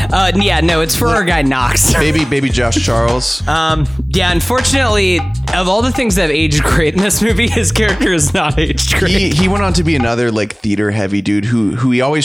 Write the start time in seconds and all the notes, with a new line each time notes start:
Already playing: G1
0.10 kick, shaker
0.26 shaker
0.40 low woodblock
0.56 D2, shaker
0.70 kick, clap, shaker
0.86 shaker
1.00 G1
1.15 low woodblock, shaker
1.30 kick, shaker
1.46 shaker
1.60 G1
1.76 shaker
1.90 kick, shaker
2.05 F1, shaker
2.20 clap
2.36 shaker
2.50 F1, kick, shaker
2.66 shaker
2.95 C2, shaker
3.09 kick, clap, shaker
3.25 shaker
3.40 F1
3.55 shaker
3.69 C2, kick, shaker
3.85 shaker
4.15 F1, shaker
4.29 kick, shaker
4.45 shaker
4.59 F1, clap
4.74 low woodblock, shaker
4.89 kick, shaker
5.05 shaker
5.19 low woodblock
5.35 C2, shaker
5.49 kick, clap, shaker
5.65 shaker
5.80 F1
5.95 low woodblock, shaker
6.09 kick, shaker
6.25 shaker
6.39 F1
6.55 A1, shaker
6.69 kick, shaker
6.85 F1, shaker
6.99 clap
7.16 shaker
7.29 F1, kick, shaker
7.46 shaker
7.75 C2, shaker
7.89 kick, clap, shaker
8.06 shaker
8.19 F1
8.36 shaker
8.49 C2, kick, shaker
8.66 shaker
8.95 F1, shaker
9.09 kick, shaker
9.26 shaker
9.40 F1, clap
9.56 low woodblock, shaker
9.69 kick, shaker
9.86 shaker
10.00 low woodblock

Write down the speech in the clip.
Uh, yeah, no, it's for our guy Knox. baby baby Josh Charles. Um, yeah, unfortunately, of all the things that have aged great in this movie, his character is not aged great. he he went on to be another like theater heavy dude who who he always